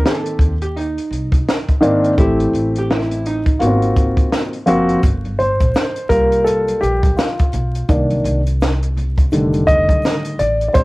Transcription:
0.00 0.51 D#3 medium
0.00 0.52 A#3 medium
0.00 0.52 C4 medium
0.00 0.52 G4 medium
0.06 0.62 A4 medium
0.06 snare loud
0.26 closed hi-hat medium
0.39 0.97 D#2 medium
0.39 kick medium
0.39 closed hi-hat medium
0.62 0.76 G4 medium
0.62 closed hi-hat soft
0.77 1.79 D#4 medium
0.77 closed hi-hat medium
0.98 closed hi-hat soft
1.11 1.40 C2 medium
1.11 closed hi-hat medium
1.32 kick medium
1.32 closed hi-hat soft
1.49 snare loud
1.68 kick medium
1.68 closed hi-hat soft
1.81 2.11 G#1 medium
1.81 2.12 D#3 medium
1.81 2.12 A#3 medium
1.81 2.13 C4 medium
1.81 2.13 D4 medium
1.81 closed hi-hat medium
2.04 closed hi-hat soft
2.17 2.47 A1 medium
2.17 3.37 E3 medium
2.17 3.38 A3 medium
2.17 3.38 C4 medium
2.17 2.78 E4 medium
2.17 3.38 G4 medium
2.17 kick loud
2.17 closed hi-hat medium
2.40 closed hi-hat soft
2.53 3.57 A1 medium
2.53 closed hi-hat medium
2.75 2.91 G4 loud
2.75 closed hi-hat soft
2.91 3.27 E4 loud
2.91 snare loud
3.11 closed hi-hat medium
3.25 4.65 D#4 medium
3.25 closed hi-hat medium
3.46 kick medium
3.46 closed hi-hat soft
3.59 4.18 G#1 loud
3.59 4.52 A#3 medium
3.59 3.68 B3 medium
3.59 4.52 F4 medium
3.59 4.53 F#4 medium
3.59 closed hi-hat medium
3.67 4.55 C4 medium
3.82 closed hi-hat soft
3.96 kick medium
3.96 closed hi-hat medium
4.17 kick medium
4.17 closed hi-hat soft
4.32 snare medium
4.53 closed hi-hat soft
4.66 4.96 F#1 medium
4.66 4.98 F3 medium
4.66 4.98 A#3 medium
4.66 4.98 C4 medium
4.66 4.99 F#4 medium
4.66 closed hi-hat medium
4.89 closed hi-hat soft
5.03 5.50 G1 loud
5.03 kick medium
5.03 closed hi-hat medium
5.03 shaker medium
5.25 closed hi-hat soft
5.25 high conga medium
5.25 shaker soft
5.39 6.06 C5 medium
5.39 closed hi-hat medium
5.39 low conga medium
5.39 shaker soft
5.60 5.72 A#1 medium
5.60 kick medium
5.60 closed hi-hat soft
5.60 shaker soft
5.74 snare loud
5.74 shaker medium
5.96 closed hi-hat soft
5.96 shaker soft
6.09 6.68 C2 medium
6.09 7.13 G3 medium
6.09 7.13 A#3 soft
6.09 7.14 F4 medium
6.09 6.47 A#4 medium
6.09 kick medium
6.09 closed hi-hat medium
6.09 low conga medium
6.09 shaker soft
6.32 closed hi-hat soft
6.32 shaker soft
6.44 6.82 A4 medium
6.44 closed hi-hat medium
6.44 shaker medium
6.67 closed hi-hat soft
6.67 high conga soft
6.67 shaker soft
6.80 7.11 A#1 medium
6.80 7.18 G4 medium
6.80 closed hi-hat medium
6.80 shaker soft
7.03 kick medium
7.03 closed hi-hat medium
7.03 high conga medium
7.03 shaker soft
7.16 7.84 F4 medium
7.16 snare loud
7.16 shaker medium
7.39 kick medium
7.39 closed hi-hat soft
7.39 shaker soft
7.53 7.82 B1 medium
7.53 closed hi-hat medium
7.53 low conga medium
7.53 shaker soft
7.75 closed hi-hat soft
7.75 shaker soft
7.89 8.18 C2 loud
7.89 8.39 D#3 medium
7.89 8.39 A#3 soft
7.89 8.40 D4 medium
7.89 kick loud
7.89 closed hi-hat medium
7.89 shaker medium
8.10 closed hi-hat soft
8.10 high conga medium
8.10 shaker soft
8.24 9.28 C2 medium
8.24 closed hi-hat medium
8.24 low conga medium
8.24 shaker soft
8.46 closed hi-hat soft
8.46 shaker soft
8.61 snare loud
8.61 shaker medium
8.82 closed hi-hat medium
8.82 shaker soft
8.96 closed hi-hat medium
8.96 low conga medium
8.96 shaker soft
9.18 kick medium
9.18 closed hi-hat soft
9.18 shaker soft
9.31 9.90 F1 medium
9.31 10.36 D3 medium
9.31 10.35 D#3 soft
9.31 10.35 G3 soft
9.31 10.35 A3 soft
9.31 closed hi-hat medium
9.31 shaker medium
9.53 closed hi-hat soft
9.53 high conga soft
9.53 shaker soft
9.67 10.41 D#5 loud
9.67 kick medium
9.67 closed hi-hat medium
9.67 shaker soft
9.89 kick medium
9.89 closed hi-hat soft
9.89 high conga medium
9.89 shaker soft
10.03 snare medium
10.03 shaker medium
10.25 closed hi-hat medium
10.25 shaker soft
10.39 10.68 A1 medium
10.39 10.67 D5 medium
10.39 closed hi-hat medium
10.39 low conga medium
10.39 shaker soft
10.60 closed hi-hat soft
10.60 shaker soft
10.68 10.74 D5 medium
10.73 10.84 A#1 medium
10.73 10.84 G3 medium
10.73 10.84 C4 soft
10.73 10.84 D4 medium
10.73 10.84 C5 medium
10.73 kick loud
10.73 closed hi-hat medium
10.73 shaker medium

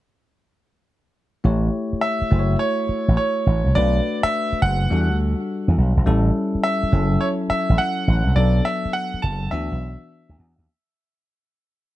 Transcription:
1.44 1.68 A1 loud
1.44 2.29 A3 medium
1.44 2.30 E4 medium
1.44 2.31 G4 medium
1.44 2.32 C#5 medium
1.93 muted slap bass stroke soft
2.01 2.56 E5 medium
2.22 muted slap bass stroke soft
2.31 2.55 F#1 medium
2.31 3.72 A3 medium
2.31 3.73 E4 medium
2.31 3.73 F#4 medium
2.31 2.41 C5 medium
2.39 3.77 C#5 medium
2.59 3.16 C#5 medium
2.89 muted slap bass stroke soft
3.08 3.16 A1 medium
3.17 3.71 C#5 medium
3.47 3.62 A1 loud
3.66 3.74 C2 medium
3.75 3.99 B1 loud
3.75 4.88 A3 medium
3.75 4.89 D4 medium
3.75 4.89 F#4 medium
3.75 4.90 B4 medium
3.75 4.25 D5 medium
4.23 4.59 E5 loud
4.23 muted slap bass stroke soft
4.52 muted slap bass stroke soft
4.62 4.85 F#1 medium
4.62 5.16 F#5 loud
4.90 5.10 E2 loud
4.90 6.04 G3 medium
4.90 6.04 D4 medium
4.90 6.05 F#4 medium
4.90 6.05 A4 medium
5.10 5.33 D2 medium
5.68 5.76 E2 medium
5.78 5.93 B1 loud
5.97 6.05 A#1 medium
6.06 6.30 A1 loud
6.06 6.93 G3 medium
6.06 6.92 C#4 medium
6.06 6.93 E4 medium
6.06 6.93 A4 medium
6.55 muted slap bass stroke soft
6.63 7.23 E5 medium
6.83 muted slap bass stroke soft
6.92 7.16 F#1 loud
6.92 8.34 F#3 medium
6.92 8.34 C#4 medium
6.92 8.35 E4 medium
6.92 8.35 A4 medium
7.21 7.27 C#5 medium
7.50 7.80 E5 medium
7.50 muted slap bass stroke soft
7.70 7.77 A1 medium
7.78 8.32 F#5 medium
8.08 8.23 A1 loud
8.27 8.35 C2 medium
8.36 8.60 B1 loud
8.36 9.49 F#3 medium
8.36 9.50 B3 medium
8.36 9.50 D4 medium
8.36 9.51 A4 medium
8.36 8.66 D5 medium
8.65 8.92 E5 medium
8.85 muted slap bass stroke soft
8.93 9.21 F#5 loud
9.14 muted slap bass stroke soft
9.22 9.47 F#1 medium
9.22 9.50 A5 medium
9.51 9.68 D2 loud
9.51 10.65 E3 medium
9.51 10.65 B3 medium
9.51 10.66 D4 medium
9.51 10.66 F#4 medium
9.51 10.34 E5 medium
9.72 9.95 B1 medium
10.29 10.37 D2 medium
10.39 10.55 E2 loud
10.58 10.66 D#2 medium

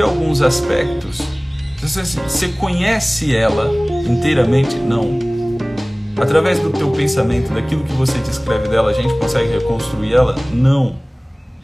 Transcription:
0.05 0.61 C2 medium
0.05 snare medium
0.05 hi-hat pedal medium
0.05 ride medium
0.10 0.99 F4 medium
0.44 0.62 D#3 medium
0.44 0.62 C#4 medium
0.44 0.62 G4 medium
0.44 0.62 C5 medium
0.44 ride soft
0.62 0.81 D#2 medium
0.62 0.98 D#3 soft
0.62 0.98 C#4 medium
0.62 0.98 G4 medium
0.62 0.98 C5 medium
0.62 ride medium
0.81 1.01 C#2 medium
1.00 1.18 A#1 medium
1.00 ride soft
1.19 1.75 C#2 medium
1.19 snare medium
1.19 hi-hat pedal soft
1.19 ride medium
1.59 ride soft
1.76 2.32 A#1 medium
1.76 ride medium
2.16 2.33 D#3 medium
2.16 2.34 C#4 medium
2.16 2.34 G4 medium
2.16 2.34 C5 medium
2.16 ride soft
2.34 2.90 C2 medium
2.34 snare medium
2.34 hi-hat pedal medium
2.34 ride medium
2.73 ride soft
2.90 3.47 A#1 medium
2.90 ride medium
3.30 ride soft
3.48 4.04 D#2 medium
3.48 snare medium
3.48 hi-hat pedal medium
3.48 ride medium
3.52 3.88 G#4 medium
3.88 4.07 F4 medium
3.88 ride soft
4.06 4.62 F2 medium
4.06 4.45 F4 medium
4.06 ride medium
4.44 4.65 G#4 medium
4.44 ride soft
4.63 5.19 C3 medium
4.63 4.99 G#3 medium
4.63 4.99 D4 medium
4.63 4.99 G4 medium
4.63 snare medium
4.63 hi-hat pedal medium
4.63 ride medium
4.67 5.57 F4 medium
5.02 ride soft
5.20 5.76 A#2 medium
5.20 ride medium
5.59 5.77 G#3 medium
5.59 5.77 D4 medium
5.59 5.77 G4 medium
5.59 ride soft
5.77 6.33 G#2 medium
5.77 snare medium
5.77 hi-hat pedal medium
5.77 ride medium
6.17 6.34 G#3 medium
6.17 6.34 D4 medium
6.17 6.34 G4 medium
6.17 6.71 G#4 medium
6.17 ride soft
6.34 6.90 G2 medium
6.55 snare medium
6.74 7.47 G4 medium
6.74 snare medium
6.91 7.47 F2 medium
6.91 snare medium
6.91 hi-hat pedal soft
7.32 kick medium
7.32 crash medium
7.48 8.04 D#2 medium
7.48 7.84 D#3 soft
7.48 7.85 C#4 soft
7.48 7.85 G4 medium
7.48 7.85 C5 medium
7.89 snare soft
7.89 ride soft
8.05 8.62 C#2 medium
8.05 8.42 D#3 medium
8.05 8.42 C#4 medium
8.05 8.42 G4 medium
8.05 8.42 C5 medium
8.05 snare medium
8.05 hi-hat pedal soft
8.05 ride medium
8.46 9.00 C5 medium
8.46 ride soft
8.64 9.20 C2 medium
8.64 ride medium
9.03 9.76 A#4 medium
9.03 ride soft
9.22 9.77 G#1 medium
9.22 9.56 D#3 soft
9.22 9.57 C#4 medium
9.22 9.57 G4 medium
9.22 9.57 C5 medium
9.22 snare medium
9.22 hi-hat pedal medium
9.22 ride medium
9.60 ride soft
9.79 10.34 A#1 medium
9.79 10.69 D#3 medium
9.79 10.69 C#4 medium
9.79 10.69 G4 medium
9.79 10.69 C5 medium
9.79 ride medium
10.17 kick medium
10.17 ride soft
10.36 10.69 C2 medium
10.36 snare medium
10.36 hi-hat pedal medium
10.36 ride medium

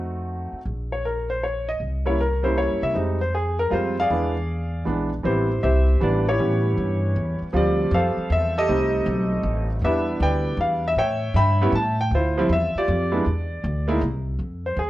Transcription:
0.00 0.48 F2 medium
0.00 0.57 A3 soft
0.00 0.58 C4 soft
0.00 0.58 D#4 soft
0.00 0.58 F#4 medium
0.52 muted upright bass stroke soft
0.65 1.76 A#1 medium
0.92 1.05 C#5 medium
1.05 1.28 A#4 medium
1.30 1.42 C5 medium
1.43 1.69 C#5 medium
1.68 1.80 D#5 medium
1.80 2.65 C2 medium
2.06 2.17 G3 medium
2.06 2.17 A#3 soft
2.06 2.17 C#4 medium
2.06 2.17 E4 medium
2.06 2.19 C#5 medium
2.21 2.43 A#4 medium
2.43 2.92 G3 medium
2.43 2.92 A#3 medium
2.43 2.93 C#4 medium
2.43 2.93 E4 medium
2.43 2.57 C5 medium
2.58 2.81 C#5 medium
2.71 2.82 G2 soft
2.83 2.94 C3 medium
2.83 2.95 E5 medium
2.94 3.68 F2 medium
2.94 3.17 G3 soft
2.94 3.18 G#3 soft
2.94 3.18 C4 soft
2.94 3.18 D#4 medium
3.21 3.33 C5 medium
3.35 3.58 G#4 medium
3.59 3.72 A#4 medium
3.70 4.07 F2 medium
3.70 3.94 G3 medium
3.70 3.94 G#3 medium
3.70 3.94 C4 medium
3.70 3.94 F4 medium
3.70 3.96 C5 medium
4.00 4.84 G#4 medium
4.00 4.84 D5 medium
4.00 4.84 F5 medium
4.10 4.82 E2 medium
4.10 4.33 E3 medium
4.10 4.33 G#3 soft
4.10 4.33 B3 soft
4.10 4.33 D4 medium
4.85 5.22 A#1 medium
4.85 5.09 E3 medium
4.85 5.09 G#3 medium
4.85 5.09 B3 soft
4.85 5.09 D4 medium
5.23 5.62 A1 medium
5.23 5.47 E3 medium
5.23 5.47 G3 soft
5.23 5.47 B3 medium
5.23 5.47 C4 medium
5.23 5.62 G4 medium
5.23 5.60 C5 medium
5.27 5.86 E4 medium
5.63 6.00 C2 medium
5.63 6.23 G4 medium
5.63 6.23 C5 medium
5.63 6.02 E5 medium
6.00 6.38 A1 medium
6.00 6.23 E3 medium
6.00 6.24 G3 medium
6.00 6.24 B3 medium
6.00 6.24 D4 medium
6.00 6.28 D5 medium
6.28 7.38 E4 medium
6.28 7.38 G4 medium
6.28 7.38 C#5 medium
6.39 6.76 A2 medium
6.39 7.46 E3 medium
6.39 7.46 G3 soft
6.39 7.46 B3 soft
6.39 7.46 C#4 medium
6.77 7.14 G2 medium
7.16 7.39 E2 medium
7.41 muted upright bass stroke soft
7.53 7.90 D2 medium
7.53 8.60 F3 medium
7.53 8.60 G3 medium
7.53 8.60 C4 medium
7.53 8.61 F4 medium
7.53 8.14 G4 medium
7.53 7.94 D5 medium
7.91 8.15 F2 medium
7.91 8.53 A4 medium
7.91 8.53 C5 medium
7.91 8.32 F5 medium
8.17 muted upright bass stroke soft
8.30 8.67 E2 medium
8.30 8.57 E5 medium
8.58 9.67 G4 medium
8.58 9.67 A4 medium
8.58 9.67 D#5 loud
8.68 9.05 C2 medium
8.68 9.75 G3 medium
8.68 9.75 A3 medium
8.68 9.75 C4 medium
8.68 9.75 D#4 medium
9.06 9.43 B1 medium
9.44 9.81 A1 medium
9.81 10.19 E2 medium
9.81 10.90 G3 medium
9.81 10.90 B3 medium
9.81 10.90 D4 medium
9.81 10.91 E4 medium
9.81 10.43 G4 medium
9.81 10.21 B4 medium
9.81 10.19 E5 medium
10.20 10.57 D2 medium
10.20 10.81 B4 medium
10.20 10.81 D5 medium
10.20 10.57 G5 medium
10.57 10.95 E2 medium
10.57 10.86 F5 medium
10.88 10.93 E5 medium
10.96 11.33 A2 medium
10.96 11.57 C#5 medium
10.96 11.34 E5 medium
10.96 11.35 G5 loud
11.34 11.71 G2 medium
11.34 11.95 E5 medium
11.34 11.95 G5 medium
11.34 11.71 B5 loud
11.61 11.72 G3 medium
11.61 11.72 B3 medium
11.61 11.73 C#4 medium
11.61 11.73 E4 medium
11.72 12.09 A2 medium
11.72 11.98 A5 medium
12.01 12.11 G5 medium
12.11 12.48 D2 medium
12.11 12.72 F4 medium
12.11 12.52 C5 medium
12.15 12.37 E4 medium
12.37 12.48 F3 medium
12.37 12.48 G3 medium
12.37 12.49 C4 medium
12.37 12.49 E4 medium
12.49 12.73 E2 medium
12.49 12.77 E5 medium
12.75 13.24 F4 medium
12.75 13.24 G4 medium
12.75 13.99 D5 medium
12.75 muted upright bass stroke soft
12.88 13.24 F2 medium
13.12 13.24 G#3 medium
13.12 13.24 B3 medium
13.12 13.24 D4 medium
13.12 13.24 E4 medium
13.26 13.62 E2 medium
13.64 14.00 D2 medium
13.88 14.00 G#3 medium
13.88 14.00 A#3 medium
13.88 14.00 D#4 medium
13.88 14.00 E4 medium
14.01 14.38 C2 medium
14.39 14.76 F2 medium
14.66 14.79 C5 medium
14.76 14.89 D#2 medium
14.76 14.89 G#4 medium

